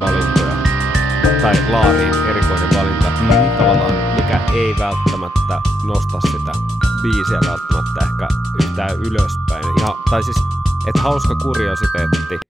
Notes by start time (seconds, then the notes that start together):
Already playing: G2 C3 D#3 G3 C4 D4 G4 C5 G5
0.06 C2 G6, closed hi-hat
0.21 closed hi-hat
0.36 C2, snare, closed hi-hat
0.51 closed hi-hat
0.65 C2 G3 C4 D4 G4 A#6, kick, closed hi-hat
0.80 closed hi-hat
0.95 C2 A6, kick, closed hi-hat
1.10 closed hi-hat
1.23 C2 D3 G3 C4 D4 G4 C5 D#5 G6, kick, closed hi-hat
1.39 closed hi-hat
1.53 C2 G3 C4 D4 G4, snare, closed hi-hat
1.82 D#2 A#2 G3 A#3 D#4 G4 A#4 G5 F6, kick, open hi-hat
1.99 closed hi-hat
2.12 D#3 G3 A#3 G4 A#4 D#6, closed hi-hat
2.42 D#2, kick, closed hi-hat
2.57 closed hi-hat
2.71 D#2, snare, closed hi-hat
3.00 D#2 G3 A#3 G4 A#4, kick, closed hi-hat
3.16 closed hi-hat
3.29 A#1 A#2 D3 F3 A#3 D4 A#4 F5, kick, snare
3.58 A#1 F3 A#3 D4 A#4 F5, high tom
3.74 high tom
3.88 A#1 F3 A#3 D4 A#4, mid tom
4.17 F#1 F3 A#3 D4 A#4, floor tom
4.33 floor tom
4.48 G1 D6, kick, crash
4.77 kick, closed hi-hat
4.91 G1 C6, closed hi-hat
5.06 snare
5.36 G1 D6, kick, closed hi-hat
5.51 closed hi-hat
5.65 G1, kick, closed hi-hat
5.79 closed hi-hat
5.95 G1, kick, closed hi-hat
6.09 closed hi-hat
6.23 D2 D6, snare
6.39 closed hi-hat
6.53 A1, closed hi-hat
6.69 closed hi-hat
6.81 A#1 F6, kick, closed hi-hat
6.98 closed hi-hat
7.11 F6, kick, closed hi-hat
7.19 D#6
7.25 A#1 F6, closed hi-hat
7.42 snare
7.56 closed hi-hat
7.71 A#1 D6, kick, closed hi-hat
7.86 closed hi-hat
8.00 A#1, kick, closed hi-hat
8.30 A#1, kick, closed hi-hat
8.45 closed hi-hat
8.59 F2, snare
8.74 closed hi-hat
8.89 E1, closed hi-hat
9.04 closed hi-hat
9.18 F1 D6, kick, closed hi-hat
9.48 kick, closed hi-hat
9.62 F1 C6, closed hi-hat
9.77 snare
10.07 F1 D6, kick, closed hi-hat
10.22 closed hi-hat
10.36 F1, kick, closed hi-hat
10.51 closed hi-hat
10.66 F1, kick, closed hi-hat
10.81 closed hi-hat
10.95 C2 D#6, snare
11.10 snare
11.24 D#2, kick, closed hi-hat
11.40 closed hi-hat
11.54 G6, closed hi-hat
11.83 G6, kick, closed hi-hat
11.98 D#2, closed hi-hat
12.13 snare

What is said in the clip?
valintoja. Tai Laariin erikoinen valinta. mm, Tavallaan, mikä ei välttämättä nosta sitä biisiä välttämättä ehkä yhtään ylöspäin. Ihan, tai siis, että hauska kuriositeetti,